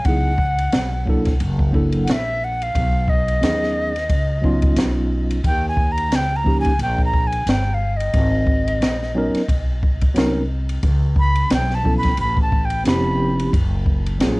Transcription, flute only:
0.06 1.06 F#5 loud
2.04 2.14 F#5 medium
2.12 2.46 E5 loud
2.44 2.64 F#5 medium
2.63 3.11 F5 loud
3.09 4.77 D#5 loud
5.46 5.66 G5 loud
5.68 5.93 G#5 loud
5.92 6.17 A#5 loud
6.15 6.38 G5 loud
6.36 6.58 A#5 loud
6.60 6.80 G#5 loud
6.83 7.02 G5 loud
7.05 7.29 A#5 loud
7.27 7.52 G#5 loud
7.50 7.76 G5 medium
7.74 7.98 F5 medium
7.97 9.63 D#5 medium
11.19 11.50 B5 loud
11.54 11.76 G5 loud
11.75 11.97 A5 medium
11.98 12.18 B5 loud
12.21 12.41 B5 loud
12.42 12.67 A5 loud
12.65 12.87 G5 medium
12.87 13.50 B5 medium

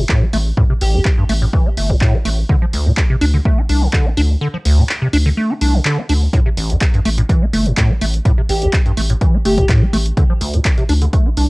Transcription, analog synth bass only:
0.33 0.52 A1 medium
0.81 1.00 A1 loud
1.29 1.48 A1 medium
1.77 1.96 G1 loud
2.25 2.44 A1 medium
2.73 2.92 D2 medium
3.21 3.40 D2 medium
3.69 3.88 C2 medium
4.17 4.36 D2 medium
4.65 4.84 D2 medium
5.13 5.32 D2 medium
5.61 5.80 C2 medium
6.09 6.28 D2 medium
6.57 6.76 A1 medium
7.05 7.24 A1 medium
7.53 7.72 G1 loud
8.01 8.20 A1 medium
8.49 8.68 A1 medium
8.97 9.16 A1 medium
9.45 9.64 G1 medium
9.93 10.12 A1 medium
10.41 10.60 D2 medium
10.89 11.08 D2 medium
11.37 11.49 C2 loud

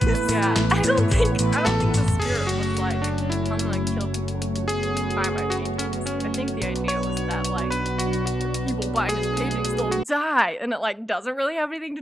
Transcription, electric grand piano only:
0.00 1.57 B4 loud
1.58 1.66 B4 medium
1.65 2.22 A4 loud
2.19 2.46 G#4 medium
2.47 3.05 F#4 medium
3.02 3.31 D4 medium
3.30 4.09 E4 medium
4.68 5.54 G#4 loud
5.50 5.56 F#4 medium
5.78 5.85 C#4 medium
6.06 6.45 C#4 medium
6.88 7.67 C#5 loud
7.70 8.00 B4 medium
7.98 8.24 F#4 medium
8.26 8.65 F#4 medium
9.09 9.94 G#4 loud
9.91 10.04 F#4 medium

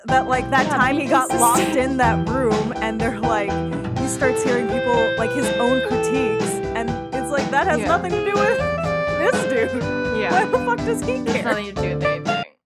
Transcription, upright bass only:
0.08 0.28 C2 medium
0.33 0.73 B1 medium
0.81 1.11 A1 medium
1.30 1.40 B1 medium
1.42 1.52 C2 medium
1.54 1.74 C2 medium
1.78 1.98 D#2 medium
2.03 2.23 E2 loud
2.27 2.67 D2 medium
2.75 3.06 C2 medium
3.23 3.34 D2 medium
3.36 3.46 E2 medium
3.48 3.68 E2 medium
3.72 3.93 B1 medium
3.97 4.17 C2 medium
4.21 4.61 G1 medium
4.69 5.10 A1 medium
5.17 5.38 B1 medium
5.42 5.63 C2 medium
5.66 5.87 D#2 medium
5.91 6.11 E2 medium
6.15 6.56 B1 medium
6.63 7.04 C2 medium
7.12 7.33 D2 medium
7.37 7.57 E2 medium
7.61 7.82 E2 medium
7.85 8.12 F2 medium
8.10 8.31 C2 medium
8.34 8.55 D2 medium
8.59 8.99 E2 medium
9.07 9.28 F2 medium
9.32 9.52 G2 medium
9.56 9.77 F#1 medium
9.81 10.01 G1 medium
10.05 10.46 D2 medium
10.53 10.94 E2 medium
11.02 11.23 F2 medium
11.27 11.47 G2 medium
11.52 11.72 C#2 medium
11.76 11.96 D2 medium

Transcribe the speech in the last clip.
That like that Yeah, time he got locked in that room, and they're like he starts hearing people like his own critiques, and it's like that has Yeah. nothing to do with this dude. yeah. Why the fuck does he It has care? nothing to do with anything.